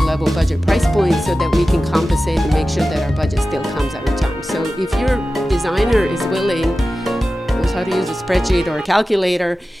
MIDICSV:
0, 0, Header, 1, 6, 480
1, 0, Start_track
1, 0, Key_signature, -4, "major"
1, 0, Tempo, 425532
1, 1892, Time_signature, 4, 2, 24, 8
1, 9995, End_track
2, 0, Start_track
2, 0, Title_t, "Clean electric guitar"
2, 0, Program_c, 0, 27
2, 3814, Note_on_c, 0, 68, 68
2, 4282, Note_off_c, 0, 68, 0
2, 4287, Note_on_c, 0, 72, 74
2, 4767, Note_off_c, 0, 72, 0
2, 4772, Note_on_c, 0, 70, 72
2, 5238, Note_off_c, 0, 70, 0
2, 5252, Note_on_c, 0, 70, 73
2, 5333, Note_off_c, 0, 70, 0
2, 5554, Note_on_c, 0, 68, 73
2, 6162, Note_off_c, 0, 68, 0
2, 6229, Note_on_c, 0, 68, 68
2, 6613, Note_off_c, 0, 68, 0
2, 6645, Note_on_c, 0, 71, 61
2, 6695, Note_off_c, 0, 71, 0
2, 6707, Note_on_c, 0, 72, 79
2, 7168, Note_off_c, 0, 72, 0
2, 7182, Note_on_c, 0, 72, 78
2, 7658, Note_off_c, 0, 72, 0
2, 7662, Note_on_c, 0, 70, 79
2, 7967, Note_off_c, 0, 70, 0
2, 7971, Note_on_c, 0, 73, 89
2, 8129, Note_off_c, 0, 73, 0
2, 8144, Note_on_c, 0, 72, 81
2, 8633, Note_off_c, 0, 72, 0
2, 8637, Note_on_c, 0, 70, 73
2, 9078, Note_off_c, 0, 70, 0
2, 9120, Note_on_c, 0, 68, 75
2, 9410, Note_off_c, 0, 68, 0
2, 9424, Note_on_c, 0, 68, 74
2, 9597, Note_off_c, 0, 68, 0
2, 9605, Note_on_c, 0, 70, 75
2, 9908, Note_off_c, 0, 70, 0
2, 9913, Note_on_c, 0, 68, 73
2, 9995, Note_off_c, 0, 68, 0
2, 9995, End_track
3, 0, Start_track
3, 0, Title_t, "Saxophone section"
3, 0, Program_c, 1, 65
3, 3797, Note_on_c, 1, 68, 76
3, 3805, Note_on_c, 1, 60, 57
3, 3805, Note_on_c, 1, 63, 59
3, 4245, Note_off_c, 1, 68, 0
3, 4281, Note_on_c, 1, 72, 74
3, 4566, Note_off_c, 1, 72, 0
3, 4582, Note_on_c, 1, 72, 74
3, 4718, Note_off_c, 1, 60, 0
3, 4718, Note_off_c, 1, 63, 0
3, 4746, Note_off_c, 1, 72, 0
3, 4769, Note_on_c, 1, 70, 75
3, 4778, Note_on_c, 1, 63, 57
3, 5554, Note_off_c, 1, 70, 0
3, 5560, Note_on_c, 1, 68, 76
3, 5567, Note_on_c, 1, 65, 65
3, 5568, Note_on_c, 1, 61, 63
3, 5687, Note_off_c, 1, 63, 0
3, 6211, Note_off_c, 1, 68, 0
3, 6232, Note_on_c, 1, 68, 77
3, 6477, Note_off_c, 1, 65, 0
3, 6478, Note_off_c, 1, 61, 0
3, 6507, Note_off_c, 1, 68, 0
3, 6539, Note_on_c, 1, 70, 78
3, 6700, Note_off_c, 1, 70, 0
3, 6706, Note_on_c, 1, 63, 57
3, 6711, Note_on_c, 1, 72, 79
3, 6718, Note_on_c, 1, 69, 62
3, 7177, Note_off_c, 1, 63, 0
3, 7179, Note_off_c, 1, 69, 0
3, 7182, Note_off_c, 1, 72, 0
3, 7191, Note_on_c, 1, 63, 60
3, 7192, Note_on_c, 1, 69, 70
3, 7201, Note_on_c, 1, 72, 85
3, 7630, Note_off_c, 1, 63, 0
3, 7631, Note_off_c, 1, 69, 0
3, 7636, Note_off_c, 1, 72, 0
3, 7653, Note_on_c, 1, 65, 66
3, 7664, Note_on_c, 1, 70, 91
3, 7665, Note_on_c, 1, 61, 66
3, 7967, Note_off_c, 1, 70, 0
3, 7977, Note_on_c, 1, 73, 86
3, 8132, Note_off_c, 1, 73, 0
3, 8135, Note_off_c, 1, 65, 0
3, 8148, Note_on_c, 1, 65, 61
3, 8155, Note_on_c, 1, 72, 81
3, 8581, Note_off_c, 1, 61, 0
3, 8592, Note_off_c, 1, 65, 0
3, 8629, Note_off_c, 1, 72, 0
3, 8631, Note_on_c, 1, 62, 60
3, 8635, Note_on_c, 1, 65, 59
3, 8638, Note_on_c, 1, 70, 82
3, 9112, Note_off_c, 1, 70, 0
3, 9118, Note_on_c, 1, 68, 74
3, 9419, Note_off_c, 1, 68, 0
3, 9431, Note_on_c, 1, 68, 77
3, 9547, Note_off_c, 1, 62, 0
3, 9549, Note_off_c, 1, 65, 0
3, 9584, Note_off_c, 1, 68, 0
3, 9602, Note_on_c, 1, 70, 83
3, 9606, Note_on_c, 1, 63, 62
3, 9607, Note_on_c, 1, 67, 61
3, 9995, Note_off_c, 1, 63, 0
3, 9995, Note_off_c, 1, 67, 0
3, 9995, Note_off_c, 1, 70, 0
3, 9995, End_track
4, 0, Start_track
4, 0, Title_t, "Grand piano"
4, 0, Program_c, 2, 0
4, 0, Note_on_c, 2, 85, 97
4, 277, Note_off_c, 2, 85, 0
4, 766, Note_on_c, 2, 51, 59
4, 771, Note_on_c, 2, 75, 93
4, 772, Note_on_c, 2, 53, 55
4, 781, Note_on_c, 2, 60, 67
4, 946, Note_off_c, 2, 75, 0
4, 952, Note_on_c, 2, 77, 85
4, 1109, Note_off_c, 2, 77, 0
4, 1114, Note_on_c, 2, 79, 86
4, 1267, Note_on_c, 2, 80, 102
4, 1269, Note_off_c, 2, 79, 0
4, 1422, Note_on_c, 2, 82, 102
4, 1425, Note_off_c, 2, 80, 0
4, 1478, Note_off_c, 2, 82, 0
4, 1576, Note_on_c, 2, 84, 111
4, 1846, Note_off_c, 2, 51, 0
4, 1848, Note_off_c, 2, 53, 0
4, 1853, Note_off_c, 2, 60, 0
4, 1897, Note_on_c, 2, 53, 53
4, 1900, Note_on_c, 2, 56, 54
4, 1904, Note_on_c, 2, 61, 60
4, 2018, Note_off_c, 2, 84, 0
4, 2379, Note_on_c, 2, 82, 93
4, 2637, Note_off_c, 2, 53, 0
4, 2638, Note_off_c, 2, 56, 0
4, 2641, Note_off_c, 2, 61, 0
4, 2687, Note_off_c, 2, 82, 0
4, 2688, Note_on_c, 2, 80, 102
4, 2743, Note_off_c, 2, 80, 0
4, 2810, Note_on_c, 2, 78, 70
4, 2842, Note_on_c, 2, 53, 52
4, 2845, Note_on_c, 2, 56, 48
4, 2849, Note_off_c, 2, 78, 0
4, 2856, Note_on_c, 2, 79, 85
4, 2857, Note_on_c, 2, 61, 55
4, 3135, Note_off_c, 2, 79, 0
4, 3167, Note_on_c, 2, 77, 91
4, 3199, Note_off_c, 2, 53, 0
4, 3201, Note_off_c, 2, 56, 0
4, 3207, Note_off_c, 2, 61, 0
4, 3251, Note_off_c, 2, 77, 0
4, 3268, Note_on_c, 2, 77, 50
4, 3324, Note_off_c, 2, 77, 0
4, 3336, Note_on_c, 2, 75, 77
4, 3775, Note_off_c, 2, 75, 0
4, 3805, Note_on_c, 2, 44, 54
4, 3807, Note_on_c, 2, 32, 51
4, 4103, Note_on_c, 2, 60, 55
4, 4106, Note_on_c, 2, 56, 61
4, 4108, Note_on_c, 2, 63, 55
4, 4110, Note_on_c, 2, 68, 62
4, 4222, Note_off_c, 2, 60, 0
4, 4223, Note_off_c, 2, 56, 0
4, 4224, Note_off_c, 2, 63, 0
4, 4225, Note_off_c, 2, 68, 0
4, 4579, Note_on_c, 2, 56, 64
4, 4582, Note_on_c, 2, 63, 59
4, 4583, Note_on_c, 2, 60, 60
4, 4586, Note_on_c, 2, 65, 68
4, 4700, Note_off_c, 2, 56, 0
4, 4702, Note_off_c, 2, 60, 0
4, 4702, Note_off_c, 2, 63, 0
4, 4703, Note_off_c, 2, 65, 0
4, 5060, Note_on_c, 2, 56, 66
4, 5062, Note_on_c, 2, 60, 62
4, 5063, Note_on_c, 2, 63, 63
4, 5065, Note_on_c, 2, 68, 69
4, 5181, Note_off_c, 2, 56, 0
4, 5182, Note_off_c, 2, 60, 0
4, 5182, Note_off_c, 2, 63, 0
4, 5183, Note_off_c, 2, 68, 0
4, 5552, Note_on_c, 2, 56, 57
4, 5557, Note_on_c, 2, 63, 52
4, 5558, Note_on_c, 2, 60, 51
4, 5558, Note_on_c, 2, 65, 65
4, 5668, Note_off_c, 2, 56, 0
4, 5670, Note_off_c, 2, 63, 0
4, 5671, Note_off_c, 2, 60, 0
4, 5671, Note_off_c, 2, 65, 0
4, 5680, Note_off_c, 2, 44, 0
4, 5681, Note_off_c, 2, 32, 0
4, 5731, Note_on_c, 2, 37, 52
4, 5733, Note_on_c, 2, 49, 55
4, 6032, Note_on_c, 2, 56, 60
4, 6037, Note_on_c, 2, 61, 54
4, 6041, Note_on_c, 2, 65, 52
4, 6042, Note_on_c, 2, 68, 64
4, 6148, Note_off_c, 2, 56, 0
4, 6151, Note_off_c, 2, 61, 0
4, 6153, Note_off_c, 2, 65, 0
4, 6153, Note_off_c, 2, 68, 0
4, 6522, Note_on_c, 2, 65, 59
4, 6524, Note_on_c, 2, 56, 67
4, 6524, Note_on_c, 2, 61, 60
4, 6529, Note_on_c, 2, 67, 72
4, 6635, Note_off_c, 2, 65, 0
4, 6636, Note_off_c, 2, 56, 0
4, 6636, Note_off_c, 2, 61, 0
4, 6638, Note_off_c, 2, 67, 0
4, 6646, Note_off_c, 2, 37, 0
4, 6648, Note_off_c, 2, 49, 0
4, 6697, Note_on_c, 2, 29, 53
4, 6698, Note_on_c, 2, 41, 50
4, 6998, Note_on_c, 2, 60, 63
4, 7000, Note_on_c, 2, 65, 61
4, 7001, Note_on_c, 2, 63, 59
4, 7002, Note_on_c, 2, 69, 76
4, 7114, Note_off_c, 2, 60, 0
4, 7115, Note_off_c, 2, 65, 0
4, 7116, Note_off_c, 2, 63, 0
4, 7116, Note_off_c, 2, 69, 0
4, 7476, Note_on_c, 2, 60, 61
4, 7480, Note_on_c, 2, 65, 55
4, 7481, Note_on_c, 2, 63, 53
4, 7484, Note_on_c, 2, 69, 65
4, 7594, Note_off_c, 2, 60, 0
4, 7597, Note_off_c, 2, 63, 0
4, 7597, Note_off_c, 2, 65, 0
4, 7599, Note_off_c, 2, 69, 0
4, 7613, Note_off_c, 2, 29, 0
4, 7613, Note_off_c, 2, 41, 0
4, 7661, Note_on_c, 2, 46, 58
4, 7662, Note_on_c, 2, 34, 52
4, 7957, Note_on_c, 2, 58, 60
4, 7959, Note_on_c, 2, 61, 55
4, 7965, Note_on_c, 2, 65, 55
4, 7966, Note_on_c, 2, 70, 68
4, 8077, Note_off_c, 2, 58, 0
4, 8077, Note_off_c, 2, 61, 0
4, 8081, Note_off_c, 2, 65, 0
4, 8081, Note_off_c, 2, 70, 0
4, 8451, Note_on_c, 2, 61, 57
4, 8452, Note_on_c, 2, 58, 64
4, 8452, Note_on_c, 2, 65, 62
4, 8457, Note_on_c, 2, 70, 72
4, 8565, Note_off_c, 2, 61, 0
4, 8566, Note_off_c, 2, 58, 0
4, 8566, Note_off_c, 2, 65, 0
4, 8568, Note_off_c, 2, 70, 0
4, 8579, Note_off_c, 2, 34, 0
4, 8579, Note_off_c, 2, 46, 0
4, 8618, Note_on_c, 2, 34, 52
4, 8618, Note_on_c, 2, 46, 53
4, 8922, Note_on_c, 2, 58, 65
4, 8926, Note_on_c, 2, 65, 60
4, 8927, Note_on_c, 2, 62, 61
4, 8929, Note_on_c, 2, 68, 73
4, 9042, Note_off_c, 2, 58, 0
4, 9044, Note_off_c, 2, 65, 0
4, 9045, Note_off_c, 2, 62, 0
4, 9046, Note_off_c, 2, 68, 0
4, 9418, Note_on_c, 2, 62, 51
4, 9419, Note_on_c, 2, 58, 59
4, 9420, Note_on_c, 2, 65, 53
4, 9425, Note_on_c, 2, 70, 69
4, 9532, Note_off_c, 2, 62, 0
4, 9533, Note_off_c, 2, 58, 0
4, 9533, Note_off_c, 2, 65, 0
4, 9535, Note_off_c, 2, 70, 0
4, 9540, Note_off_c, 2, 34, 0
4, 9540, Note_off_c, 2, 46, 0
4, 9995, End_track
5, 0, Start_track
5, 0, Title_t, "Fingered electric bass"
5, 0, Program_c, 3, 33
5, 0, Note_on_c, 3, 37, 102
5, 466, Note_off_c, 3, 37, 0
5, 466, Note_on_c, 3, 41, 88
5, 869, Note_off_c, 3, 41, 0
5, 938, Note_on_c, 3, 39, 99
5, 1343, Note_off_c, 3, 39, 0
5, 1422, Note_on_c, 3, 36, 91
5, 1678, Note_off_c, 3, 36, 0
5, 1728, Note_on_c, 3, 38, 93
5, 1871, Note_off_c, 3, 38, 0
5, 1895, Note_on_c, 3, 39, 102
5, 2299, Note_off_c, 3, 39, 0
5, 2368, Note_on_c, 3, 37, 94
5, 2773, Note_off_c, 3, 37, 0
5, 2838, Note_on_c, 3, 39, 112
5, 3247, Note_off_c, 3, 39, 0
5, 3321, Note_on_c, 3, 37, 94
5, 3582, Note_off_c, 3, 37, 0
5, 3624, Note_on_c, 3, 31, 89
5, 3773, Note_off_c, 3, 31, 0
5, 9995, End_track
6, 0, Start_track
6, 0, Title_t, "Drums"
6, 294, Note_on_c, 9, 42, 75
6, 299, Note_on_c, 9, 38, 116
6, 407, Note_off_c, 9, 42, 0
6, 412, Note_off_c, 9, 38, 0
6, 467, Note_on_c, 9, 36, 83
6, 469, Note_on_c, 9, 42, 87
6, 580, Note_off_c, 9, 36, 0
6, 582, Note_off_c, 9, 42, 0
6, 768, Note_on_c, 9, 38, 103
6, 772, Note_on_c, 9, 42, 71
6, 775, Note_on_c, 9, 36, 88
6, 881, Note_off_c, 9, 38, 0
6, 885, Note_off_c, 9, 42, 0
6, 888, Note_off_c, 9, 36, 0
6, 938, Note_on_c, 9, 36, 108
6, 945, Note_on_c, 9, 42, 77
6, 1051, Note_off_c, 9, 36, 0
6, 1057, Note_off_c, 9, 42, 0
6, 1245, Note_on_c, 9, 38, 101
6, 1246, Note_on_c, 9, 42, 76
6, 1358, Note_off_c, 9, 38, 0
6, 1359, Note_off_c, 9, 42, 0
6, 1412, Note_on_c, 9, 42, 93
6, 1524, Note_off_c, 9, 42, 0
6, 1725, Note_on_c, 9, 38, 106
6, 1725, Note_on_c, 9, 42, 60
6, 1729, Note_on_c, 9, 36, 91
6, 1838, Note_off_c, 9, 38, 0
6, 1838, Note_off_c, 9, 42, 0
6, 1842, Note_off_c, 9, 36, 0
6, 1896, Note_on_c, 9, 36, 113
6, 1903, Note_on_c, 9, 42, 96
6, 2009, Note_off_c, 9, 36, 0
6, 2016, Note_off_c, 9, 42, 0
6, 2198, Note_on_c, 9, 42, 73
6, 2203, Note_on_c, 9, 38, 110
6, 2311, Note_off_c, 9, 42, 0
6, 2316, Note_off_c, 9, 38, 0
6, 2368, Note_on_c, 9, 36, 78
6, 2375, Note_on_c, 9, 42, 83
6, 2481, Note_off_c, 9, 36, 0
6, 2487, Note_off_c, 9, 42, 0
6, 2673, Note_on_c, 9, 38, 105
6, 2676, Note_on_c, 9, 36, 94
6, 2677, Note_on_c, 9, 42, 71
6, 2786, Note_off_c, 9, 38, 0
6, 2789, Note_off_c, 9, 36, 0
6, 2790, Note_off_c, 9, 42, 0
6, 2837, Note_on_c, 9, 36, 115
6, 2839, Note_on_c, 9, 42, 85
6, 2950, Note_off_c, 9, 36, 0
6, 2952, Note_off_c, 9, 42, 0
6, 3152, Note_on_c, 9, 38, 104
6, 3153, Note_on_c, 9, 42, 78
6, 3265, Note_off_c, 9, 38, 0
6, 3266, Note_off_c, 9, 42, 0
6, 3327, Note_on_c, 9, 38, 58
6, 3440, Note_off_c, 9, 38, 0
6, 3486, Note_on_c, 9, 45, 67
6, 3599, Note_off_c, 9, 45, 0
6, 3644, Note_on_c, 9, 43, 100
6, 3757, Note_off_c, 9, 43, 0
6, 3802, Note_on_c, 9, 36, 100
6, 3803, Note_on_c, 9, 42, 80
6, 3915, Note_off_c, 9, 36, 0
6, 3916, Note_off_c, 9, 42, 0
6, 4106, Note_on_c, 9, 42, 62
6, 4111, Note_on_c, 9, 37, 97
6, 4219, Note_off_c, 9, 42, 0
6, 4224, Note_off_c, 9, 37, 0
6, 4280, Note_on_c, 9, 36, 69
6, 4287, Note_on_c, 9, 42, 77
6, 4393, Note_off_c, 9, 36, 0
6, 4400, Note_off_c, 9, 42, 0
6, 4587, Note_on_c, 9, 37, 89
6, 4591, Note_on_c, 9, 36, 82
6, 4592, Note_on_c, 9, 42, 57
6, 4700, Note_off_c, 9, 37, 0
6, 4704, Note_off_c, 9, 36, 0
6, 4704, Note_off_c, 9, 42, 0
6, 4755, Note_on_c, 9, 36, 97
6, 4760, Note_on_c, 9, 42, 69
6, 4868, Note_off_c, 9, 36, 0
6, 4873, Note_off_c, 9, 42, 0
6, 5067, Note_on_c, 9, 37, 86
6, 5069, Note_on_c, 9, 42, 66
6, 5180, Note_off_c, 9, 37, 0
6, 5182, Note_off_c, 9, 42, 0
6, 5242, Note_on_c, 9, 42, 81
6, 5355, Note_off_c, 9, 42, 0
6, 5558, Note_on_c, 9, 37, 90
6, 5558, Note_on_c, 9, 42, 54
6, 5559, Note_on_c, 9, 36, 82
6, 5671, Note_off_c, 9, 37, 0
6, 5671, Note_off_c, 9, 42, 0
6, 5672, Note_off_c, 9, 36, 0
6, 5728, Note_on_c, 9, 36, 99
6, 5735, Note_on_c, 9, 42, 79
6, 5841, Note_off_c, 9, 36, 0
6, 5848, Note_off_c, 9, 42, 0
6, 6035, Note_on_c, 9, 42, 62
6, 6040, Note_on_c, 9, 37, 100
6, 6148, Note_off_c, 9, 42, 0
6, 6153, Note_off_c, 9, 37, 0
6, 6209, Note_on_c, 9, 36, 73
6, 6216, Note_on_c, 9, 42, 75
6, 6322, Note_off_c, 9, 36, 0
6, 6329, Note_off_c, 9, 42, 0
6, 6513, Note_on_c, 9, 37, 89
6, 6517, Note_on_c, 9, 42, 59
6, 6521, Note_on_c, 9, 36, 78
6, 6625, Note_off_c, 9, 37, 0
6, 6630, Note_off_c, 9, 42, 0
6, 6633, Note_off_c, 9, 36, 0
6, 6685, Note_on_c, 9, 36, 93
6, 6687, Note_on_c, 9, 42, 69
6, 6798, Note_off_c, 9, 36, 0
6, 6800, Note_off_c, 9, 42, 0
6, 6996, Note_on_c, 9, 37, 95
6, 6998, Note_on_c, 9, 42, 69
6, 7109, Note_off_c, 9, 37, 0
6, 7110, Note_off_c, 9, 42, 0
6, 7165, Note_on_c, 9, 42, 84
6, 7278, Note_off_c, 9, 42, 0
6, 7481, Note_on_c, 9, 37, 93
6, 7481, Note_on_c, 9, 42, 55
6, 7488, Note_on_c, 9, 36, 83
6, 7593, Note_off_c, 9, 42, 0
6, 7594, Note_off_c, 9, 37, 0
6, 7600, Note_off_c, 9, 36, 0
6, 7657, Note_on_c, 9, 36, 99
6, 7657, Note_on_c, 9, 42, 85
6, 7770, Note_off_c, 9, 36, 0
6, 7770, Note_off_c, 9, 42, 0
6, 7962, Note_on_c, 9, 42, 64
6, 7967, Note_on_c, 9, 37, 97
6, 8075, Note_off_c, 9, 42, 0
6, 8080, Note_off_c, 9, 37, 0
6, 8136, Note_on_c, 9, 42, 75
6, 8137, Note_on_c, 9, 36, 70
6, 8249, Note_off_c, 9, 42, 0
6, 8250, Note_off_c, 9, 36, 0
6, 8443, Note_on_c, 9, 37, 88
6, 8448, Note_on_c, 9, 42, 62
6, 8450, Note_on_c, 9, 36, 84
6, 8556, Note_off_c, 9, 37, 0
6, 8561, Note_off_c, 9, 42, 0
6, 8563, Note_off_c, 9, 36, 0
6, 8615, Note_on_c, 9, 36, 95
6, 8618, Note_on_c, 9, 42, 72
6, 8727, Note_off_c, 9, 36, 0
6, 8731, Note_off_c, 9, 42, 0
6, 8928, Note_on_c, 9, 37, 92
6, 8930, Note_on_c, 9, 42, 65
6, 9041, Note_off_c, 9, 37, 0
6, 9043, Note_off_c, 9, 42, 0
6, 9095, Note_on_c, 9, 42, 81
6, 9208, Note_off_c, 9, 42, 0
6, 9413, Note_on_c, 9, 37, 95
6, 9413, Note_on_c, 9, 42, 56
6, 9418, Note_on_c, 9, 36, 80
6, 9526, Note_off_c, 9, 37, 0
6, 9526, Note_off_c, 9, 42, 0
6, 9530, Note_off_c, 9, 36, 0
6, 9582, Note_on_c, 9, 49, 73
6, 9586, Note_on_c, 9, 36, 92
6, 9695, Note_off_c, 9, 49, 0
6, 9699, Note_off_c, 9, 36, 0
6, 9995, End_track
0, 0, End_of_file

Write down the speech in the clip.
level budget price points so that we can compensate and make sure that our budget still comes out in time. So if your designer is willing, knows how to use a spreadsheet or a calculator,